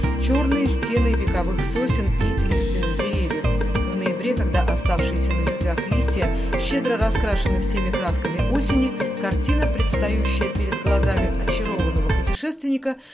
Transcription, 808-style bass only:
X:1
M:4/4
L:1/16
Q:"Swing 16ths" 1/4=97
K:Gdor
V:1 name="808-style bass" clef=bass
C,,4 z2 C,,2 F,,,4 z F,,,2 D,,, | G,,,4 z2 G,,,3 z4 B,,,2 G,,, | C,,4 z2 C,,2 F,,,4 z F,,,2 D,,, | G,,,4 z2 G,,,3 z4 B,,,2 G,,, |
C,,4 z2 C,,2 F,,,4 z F,,,2 D,,, |]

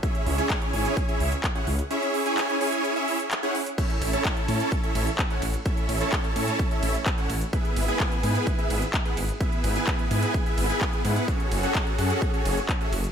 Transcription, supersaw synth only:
X:1
M:4/4
L:1/16
Q:1/4=128
K:A
V:1 name="Supersaw synth"
[CEGce]3 [CEGcg]3 [CEGcg]3 [CEGce]2 z2 [CEGcf] z2 | [CEGce]3 [CEGcg]3 [CEGcg]3 [CEGce]2 z2 [CEGcf] z2 | [CEAce]3 [CEAca]3 [CEAca]3 [CEAce]2 z2 [CEAcf] z2 | [CEAce]3 [CEAca]3 [CEAca]3 [CEAce]2 z2 [CEAcf] z2 |
[B,EGBe]3 [B,EGBg]3 [B,EGBg]3 [B,EGBe]2 z2 [B,EGBf] z2 | [B,EGBe]3 [B,EGBg]3 [B,EGBg]3 [B,EGBe]2 [B,EGBg]3 [B,EGBf]2 | [CFGAc]3 [CFGAf]3 [CFGAf]3 [CFGAc]2 z2 [CFGAe] z2 |]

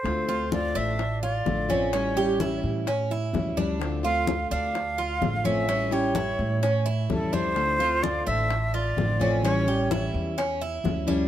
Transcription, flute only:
X:1
M:4/4
L:1/8
Q:1/4=128
K:Dm
V:1 name="Flute"
c2 d e2 d3 | ^c3 z4 z | z f2 f4 e- | e ^c4 z A =c- |
c2 d e2 d3 | ^c3 z4 z |]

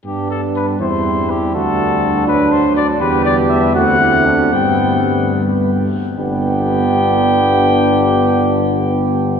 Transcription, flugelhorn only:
X:1
M:6/8
L:1/16
Q:3/8=75
K:G
V:1 name="Flugelhorn"
D6 E6 | F6 D6 | G6 F2 E2 D2 | B,8- B, z3 |
G12- | G12 |]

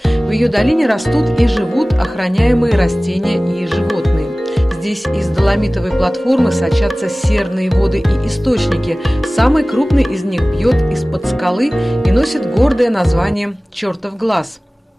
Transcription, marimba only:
X:1
M:4/4
L:1/16
Q:"Swing 16ths" 1/4=90
K:Ebdor
V:1 name="Marimba"
B z2 c z2 B B B z c z3 B z | A z2 B z2 A A A z B z3 c z | B z2 c z2 B B B z c z3 B z | A z2 F z2 E F E z G z3 A z |
B z2 c z2 B B B z c z3 B z |]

